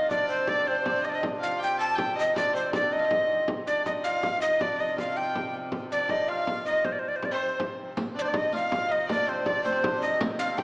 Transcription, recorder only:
Already playing: D#5
0.11 D5
0.28 C5
0.49 D5
0.68 C5
1.05 D#5
1.10 D5
1.15 D#5
1.43 F5
1.63 G5
1.80 A5
1.99 G5
2.19 D#5
2.37 D5
2.56 C5
2.74 D5
2.92 D#5
3.67 D5
3.86 D#5
4.04 F5
4.41 D#5
4.62 D5
4.80 D#5
4.99 F5
5.17 G5
5.92 D5
6.10 D#5
6.28 F5
6.65 D#5
6.85 C5
6.92 D5
6.99 C5
7.08 D5
7.16 C5
7.25 D5
7.32 C5
8.19 C5 D5
8.28 D5
8.37 D#5
8.56 F5
8.92 D#5
9.11 D5
9.29 C5
9.46 D5
9.64 C5
10.02 D#5
10.39 F5
10.58 G5

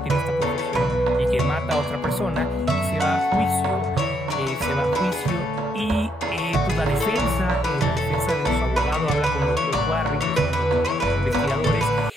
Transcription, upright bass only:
0.09 E2
0.74 B1
1.39 E2
2.03 B1
2.67 F#2
3.32 F#2
3.96 E2
4.60 E2
5.25 A1
5.90 E2
6.53 A1
7.18 B1
7.82 E1
8.46 B1
9.10 D2
9.74 A1
10.38 E2
11.02 F#1
11.35 G#1
11.66 A1

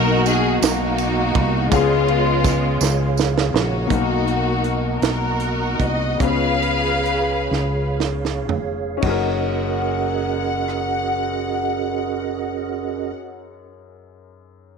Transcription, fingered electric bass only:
Already playing: B1
0.62 B1
1.35 C2
1.72 C#2
2.81 C#2
3.54 A#1
3.90 B1
5.02 B1
5.79 C2
6.20 C#2
7.51 C#2
8.50 F1
9.02 F#1

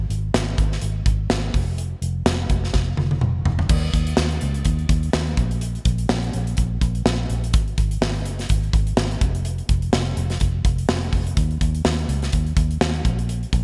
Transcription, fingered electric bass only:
0.10 G#1
0.34 G#1
0.58 G#1
0.82 G#1
1.06 G#1
1.30 G#1
1.54 F1
2.02 F1
2.26 F1
2.50 F1
2.74 F1
2.98 F1
3.21 F1
3.45 F1
3.69 D#2
3.94 D#2
4.18 D#2
4.42 C#2
4.66 D#2
4.89 D#2
5.14 D#2
5.37 A#1
5.86 A#1
6.10 A#1
6.34 A#1
6.58 A#1
6.81 A#1
7.06 A#1
7.30 A#1
7.54 G#1
7.78 G#1
8.01 G#1
8.25 F#1
8.50 G#1
8.73 G#1
8.97 G#1
9.22 F1
9.69 F1
9.93 F1
10.17 F1
10.41 F1
10.65 F1
10.89 F1
11.13 F1
11.37 D#2
11.61 D#2
11.85 D#2
12.09 C#2
12.33 D#2
12.57 D#2
12.81 D#2
13.05 A#1
13.53 A#1

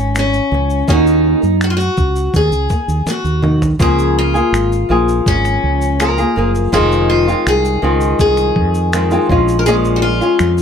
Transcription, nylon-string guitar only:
0.15 A#2 F3
0.51 A#2 F3
0.88 D#3 A#3 C#4 F#4
1.42 D#3 A#3
2.71 D#3 A#3
3.06 D#3 A#3
3.42 D#3 A#3
3.79 C#3 F3 A#3 F4 G#4
4.34 A#3 F4 G#4
4.89 F3 A#3 F4 G#4
6.00 F3 A#3 F4 G#4
6.18 A#3 F4 G#4
6.36 F3 A#3 F4 G#4
6.72 F2 C3 D#3 G#3 C4 F4
7.28 D#3 G#3 C4 F4
7.82 D#3 G#3 C4 F4
8.93 D#3 G#3 C4 F4
9.12 D#3 G#3 C4 F4
9.30 F3 G#3 C#4 F4
9.67 A#2 F3 G#3 C#4 F4
10.21 G#3 C#4 F4

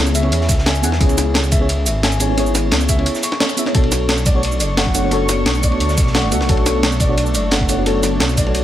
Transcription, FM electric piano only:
Already playing: B3 C#4 E4 G#4 C#5
0.22 B3 C#4 E4 G#4 C#5
0.82 B3 C#4 E4 G#4 F#5
0.98 B3 C#4 E4 G#4
1.03 C#5
1.59 B3 C#4 E4 G#4 C#5
2.19 B3 C#4 E4 G#4 C#5
2.28 B3 C#4 E4 G#4 C#5
2.35 B3 C#4 E4 G#4
2.40 C#5
2.97 B3 C#4 E4 G#4 C#5
3.57 B3 C#4 E4 G#4 E5
3.65 B3 C#4 E4 G#4 C#5
3.73 B3 D4 F#4 A4
3.77 C#5
4.34 B3 D4 F#4 A4 C#5
4.93 B3 D4 F#4 A4 C#5
5.02 B3 D4 F#4 A4 C#5
5.09 B3 D4 F#4 A4
5.14 C#5
5.71 B3 D4 F#4 A4 C#5
6.30 B3 D4 F#4 A4 E5
6.47 B3 D4 F#4 A4
6.51 C#5
7.08 B3 D4 F#4 A4 C#5
7.68 B3 D4 F#4 A4 C#5
7.77 B3 D4 F#4 A4 C#5
7.84 B3 D4 F#4 A4
7.88 C#5
8.45 B3 D4 F#4 A4 C#5

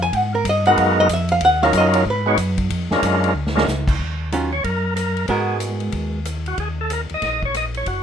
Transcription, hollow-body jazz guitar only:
0.02 G#5
0.17 F#5
0.35 A#4
0.49 D#5
0.67 F#5
0.80 F5
1.00 D#5
1.13 E5
1.32 F5
1.45 F#5
1.63 F5
1.78 D#5
1.95 C#5
2.10 B4
4.33 D#3 F#3 C#4 F4
5.29 G#3 B3 F#4 A#4

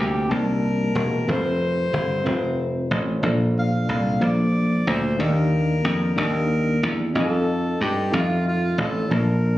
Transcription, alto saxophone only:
0.00 G4
0.32 A#4
1.30 C5
3.59 F5
4.23 D5
4.88 C5
5.21 A#4
6.19 A#4
7.18 A4
7.83 G4
8.15 F4
8.48 F4
8.81 A4
9.13 A#4

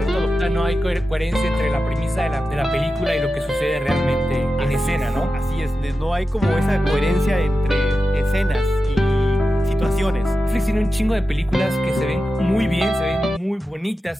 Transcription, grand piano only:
Already playing: G3 E4
0.05 E4
1.33 A3
1.76 E4
2.18 G4
2.61 E4
3.89 F3
4.31 C4
4.74 G#4
5.16 C4
6.42 G3
6.85 D4
7.26 G3
7.69 D4
8.97 G3
9.40 E4
9.82 G3
10.25 E4
11.53 C3
11.97 G3
12.39 E4
12.81 G4
13.24 G3

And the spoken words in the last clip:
de todo. O sea, no hay coher- coherencia entre la premisa de la, de la película y lo que sucede realmente en Así escena, es, ¿no? Así es, no hay como esa coherencia entre escenas y situaciones. Netflix tiene un chingo de películas que se ven muy bien, se ven muy bonitas,